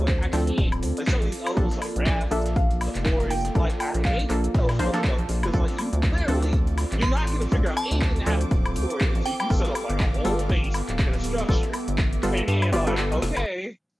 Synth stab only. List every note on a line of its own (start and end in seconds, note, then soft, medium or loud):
0.33 0.54 F3 medium
0.33 0.54 C4 medium
0.33 0.54 D4 medium
0.33 0.55 A4 medium
1.57 2.29 F3 medium
1.57 2.29 A#3 medium
1.57 2.29 D4 medium
1.57 2.29 A4 loud
2.31 3.53 F3 medium
2.31 3.53 A#3 medium
2.31 3.53 D4 medium
2.31 3.53 A4 loud
3.55 3.70 F3 medium
3.55 3.70 A#3 medium
3.55 3.70 D4 medium
3.55 3.70 A4 medium
4.29 4.51 F3 medium
4.29 4.51 A#3 medium
4.29 4.51 D4 medium
4.29 4.51 A4 medium
4.79 4.90 F3 medium
4.79 4.90 A#3 medium
4.79 4.90 D4 medium
4.79 4.90 C5 loud
4.93 5.51 F3 loud
4.93 5.51 A#3 medium
4.93 5.51 D4 medium
4.93 5.51 A4 loud
5.53 6.25 F3 medium
5.53 6.25 C4 medium
5.53 6.26 D4 medium
5.53 6.26 A4 loud
6.28 7.49 F3 medium
6.28 7.49 C4 medium
6.28 7.50 D4 medium
6.28 7.50 A4 loud
7.52 7.67 F3 medium
7.52 7.67 C4 medium
7.52 7.67 D4 medium
7.52 7.67 A4 medium
8.26 8.48 F3 medium
8.26 8.48 C4 medium
8.26 8.48 D4 medium
8.26 8.48 A4 medium
9.50 10.22 G3 medium
9.50 10.22 B3 medium
9.50 10.22 F4 medium
9.50 10.22 A4 medium
10.24 11.46 G3 medium
10.24 11.46 B3 medium
10.24 11.46 F4 medium
10.24 11.46 A4 loud
11.48 11.63 G3 medium
11.48 11.64 B3 medium
11.48 11.64 F4 medium
11.48 11.64 A4 loud
12.23 12.44 G3 medium
12.23 12.44 B3 medium
12.23 12.45 F4 medium
12.23 12.45 A4 medium
12.72 12.83 G3 medium
12.72 12.84 B3 medium
12.72 12.84 F4 medium
12.72 12.84 D5 loud
12.87 13.44 G3 medium
12.87 13.44 B3 medium
12.87 13.45 F4 medium
12.87 13.45 A4 loud